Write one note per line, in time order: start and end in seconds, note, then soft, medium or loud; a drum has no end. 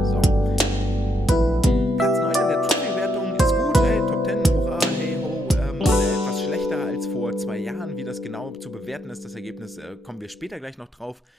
0.00 1.26 G1 loud
0.00 1.66 F#3 medium
0.00 1.66 A3 medium
0.00 1.66 B3 medium
0.00 0.91 D4 medium
0.00 1.66 F#4 medium
0.00 1.67 A4 medium
0.00 1.29 B4 medium
0.00 1.66 D5 medium
0.00 1.66 F#5 loud
0.00 1.66 G5 loud
0.24 kick loud
0.24 closed hi-hat medium
0.58 snare loud
0.58 closed hi-hat medium
1.29 1.61 A#1 medium
1.29 1.96 E4 medium
1.29 1.95 B4 medium
1.29 kick medium
1.29 closed hi-hat medium
1.64 2.66 C3 medium
1.64 2.66 G3 medium
1.64 2.67 B3 medium
1.64 kick loud
1.64 closed hi-hat medium
2.00 2.33 G4 medium
2.00 2.36 E5 loud
2.34 3.02 F#4 medium
2.34 3.01 D5 loud
2.34 closed hi-hat loud
2.69 snare loud
2.69 closed hi-hat medium
3.39 3.74 E4 medium
3.39 3.76 C5 loud
3.39 kick loud
3.39 closed hi-hat medium
3.75 4.76 C3 medium
3.75 4.77 G3 soft
3.75 4.77 B3 medium
3.75 5.47 E4 medium
3.75 5.46 B4 loud
3.75 kick loud
3.75 closed hi-hat medium
4.45 kick loud
4.45 closed hi-hat medium
4.81 5.12 C3 medium
4.81 5.12 G3 soft
4.81 5.13 B3 medium
4.81 snare loud
4.81 closed hi-hat medium
5.50 kick loud
5.50 closed hi-hat medium
5.81 8.92 G3 medium
5.81 8.95 D4 medium
5.86 8.98 F#4 medium
5.86 9.00 A4 medium
5.86 kick medium
5.86 crash medium
5.92 9.03 B4 medium